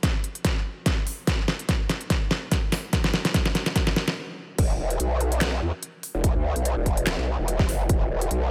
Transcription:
0.03 kick, snare, closed hi-hat
0.24 closed hi-hat
0.35 closed hi-hat
0.45 kick, snare, closed hi-hat
0.86 kick, snare, closed hi-hat
1.07 open hi-hat
1.27 kick, snare, closed hi-hat
1.48 snare
1.59 closed hi-hat
1.69 kick, snare, closed hi-hat
1.89 snare, closed hi-hat
2.01 closed hi-hat
2.10 kick, snare, closed hi-hat
2.31 snare
2.52 kick, snare, closed hi-hat
2.72 snare, open hi-hat
2.93 kick, snare, closed hi-hat
3.04 snare
3.14 snare
3.25 snare, closed hi-hat
3.34 kick, snare, closed hi-hat
3.46 snare
3.55 snare, closed hi-hat
3.66 snare, closed hi-hat
3.76 kick, snare, closed hi-hat
3.87 snare
3.96 snare
4.08 snare
4.58 wobble bass E1, kick, closed hi-hat, crash
4.79 wobble bass E1
4.90 closed hi-hat
5.00 wobble bass B1, closed hi-hat
5.20 closed hi-hat
5.32 closed hi-hat
5.41 snare, clap, closed hi-hat
5.62 wobble bass E2
5.83 closed hi-hat
6.03 open hi-hat
6.15 wobble bass E1
6.24 kick, closed hi-hat
6.35 wobble bass D2
6.56 wobble bass B1, closed hi-hat
6.65 closed hi-hat
6.76 wobble bass E1
6.86 kick, closed hi-hat
6.97 closed hi-hat
7.07 snare, clap, closed hi-hat
7.18 wobble bass B1
7.39 wobble bass E1
7.48 closed hi-hat
7.59 kick, snare
7.69 wobble bass F#1, open hi-hat
7.89 wobble bass E1, kick, closed hi-hat
8.10 wobble bass E1
8.21 closed hi-hat
8.31 wobble bass B1, closed hi-hat

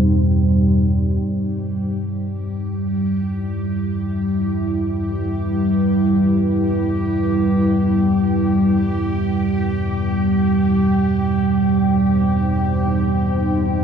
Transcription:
Already playing: synth drone E2 B2, ambient pad G3 D#4 C5 G5
1.27 synth drone E2 B2, synth texture G4
2.22 ambient pad E4
3.82 ambient pad G5
4.43 ambient pad B4
10.74 ambient pad C5
10.89 ambient pad D#4

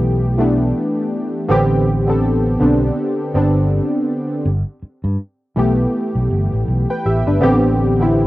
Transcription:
Already playing: fingered electric bass B1, synth keys E3 A3 B3 G4
0.38 synth keys E3 A3 B3 D4
1.48 fingered electric bass A1, synth keys D3 B3 C4 G4
2.07 synth keys D3 B3 C4 A4
2.60 fingered electric bass B1, synth keys D3 B3 C4 D4
3.34 fingered electric bass G1, synth keys D3 B3 C4 D4
4.46 fingered electric bass G1
4.83 muted fingered electric bass stroke
5.04 fingered electric bass G2
5.56 fingered electric bass B1, synth keys E3 A3 B3 G4
6.15 fingered electric bass B1
6.31 fingered electric bass G1
6.53 fingered electric bass A1
6.68 fingered electric bass B1
6.90 synth keys B4 G5
7.05 fingered electric bass A1, synth keys G4 E5
7.27 fingered electric bass G1, synth keys D4 B4
7.41 fingered electric bass A1, synth keys D3 B3 C4 G4
8.00 synth keys D3 B3 C4 E4

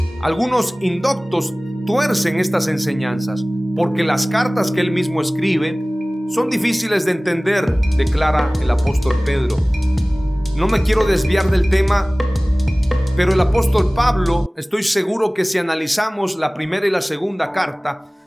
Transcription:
Already playing: ambient pad A#3 F4 G4
0.05 ambient pad C3
0.17 ambient pad G3
0.29 claves
0.77 claves
0.94 ambient pad D#4
1.88 claves
2.20 claves
2.67 claves
3.78 claves
4.10 claves
4.58 claves
5.69 claves
6.01 claves
6.48 claves
7.59 claves
7.68 sub bass C2, kick
7.83 claves
7.92 closed hi-hat
8.07 kick, closed hi-hat
8.39 cross-stick
8.55 kick, closed hi-hat
8.63 sub bass C2
8.79 closed hi-hat
8.87 sub bass C2, kick, claves
9.02 closed hi-hat
9.11 cross-stick
9.26 closed hi-hat
9.50 closed hi-hat
9.58 kick
9.74 claves
9.82 closed hi-hat
9.97 kick, closed hi-hat
10.06 sub bass G1
10.46 closed hi-hat
10.69 closed hi-hat, claves
10.77 kick, claves
10.93 closed hi-hat
11.01 cross-stick
11.16 closed hi-hat
11.25 sub bass D2, claves
11.40 closed hi-hat
11.49 sub bass C2, kick
11.64 claves
11.73 closed hi-hat
11.88 kick, closed hi-hat
12.20 cross-stick
12.36 kick, closed hi-hat
12.44 sub bass C2
12.60 closed hi-hat
12.68 sub bass C2, kick, claves
12.83 closed hi-hat
12.91 cross-stick
13.07 closed hi-hat
13.31 closed hi-hat
13.39 kick
13.55 claves
13.63 closed hi-hat
13.78 kick, closed hi-hat
13.87 sub bass G1
14.26 closed hi-hat

